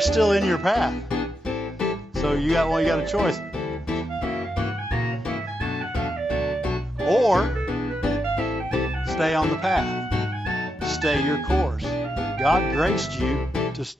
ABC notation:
X:1
M:4/4
L:1/16
Q:"Swing" 1/4=173
K:Ephr
V:1 name="Clarinet"
d2 d2 e4 z8 | z12 e2 d2- | d2 d2 e4 z6 f2 | e2 f2 ^f2 ^g2 ^a2 ^c2 e2 g2 |
a2 ^f2 =f2 d6 z4 | d2 c2 B2 A2 ^G2 B2 d2 f2 | e2 g2 a2 ^f2 g2 B2 e2 g2 | ^f6 ^g2 a2 ^c2 f2 a2 |
^g4 z4 d2 f4 =g2- | g2 a2 e4 z8 |]
V:2 name="Steel-string acoustic guitar"
[E,B,D^G]2 z2 [E,B,DG] z3 [E,B,DG]2 z2 [E,B,DG] z3 | [E,G,CEA]2 z2 [E,G,CEA] z3 [E,G,CEA]2 z2 [E,G,CEA] z3 | [E,G,CEA]2 z2 [E,G,CEA] z3 [E,G,CEA]2 z2 [E,G,CEA] z3 | [^C,E,^A,^C^F]2 z2 [C,E,A,CF] z3 [C,E,A,CF]2 z2 [C,E,A,CF] z3 |
[B,,^F,A,D^F]2 z2 [B,,F,A,DF] z3 [B,,F,A,DF]2 z2 [B,,F,A,DF] z3 | [E,B,D^G]2 z2 [E,B,DG] z3 [E,B,DG]2 z2 [E,B,DG] z3 | [E,G,CEA]2 z2 [E,G,CEA] z3 [E,G,CEA]2 z2 [E,G,CEA] z3 | [B,,^F,A,^D^F]2 z2 [B,,F,A,DF] z3 [B,,F,A,DF]2 z2 [B,,F,A,DF] z3 |
[E,B,D^G]2 z2 [E,B,DG] z3 [E,B,DG]2 z2 [E,B,DG] z3 | [E,G,CEA]2 z2 [E,G,CEA] z3 [E,G,CEA]2 z2 [E,G,CEA] z3 |]
V:3 name="Upright bass" clef=bass
E,,8 B,,,8 | A,,,8 E,,,8 | A,,,4 E,,4 D,,4 E,,4 | ^F,,4 ^G,,4 ^A,,4 G,,4 |
^F,,4 E,,4 D,,4 B,,,4 | ^G,,,4 C,,4 B,,,4 G,,,4 | A,,,4 C,,4 E,,2 z2 G,,4 | B,,4 ^G,,4 ^F,,4 ^D,,4 |
E,,4 D,,4 B,,,4 ^G,,,4 | A,,,4 G,,,4 C,,4 B,,,4 |]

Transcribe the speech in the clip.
still in your path. So you got, well, you got a choice. Or stay on the path. Stay your course. God graced you to,